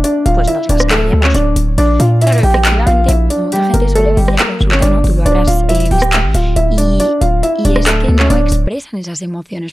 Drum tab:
HH |x---x---x---x---x-------x---x---|x---x---xxxxo---x---x---x---x---|x---x---x---o---x-------x---o---|x---x---xxxxo---x---x---x---x---|
CP |----------------x-----x---------|----------------x---------------|----------------x-----x---------|----------------x---------------|
SD |--------------r-----------------|--------------r-----------------|--------------r-----------------|--------------r-----------------|

HH |x---x---x---x---x-------x---x---|
CP |----------------x-----x---------|
SD |--------------r-----------------|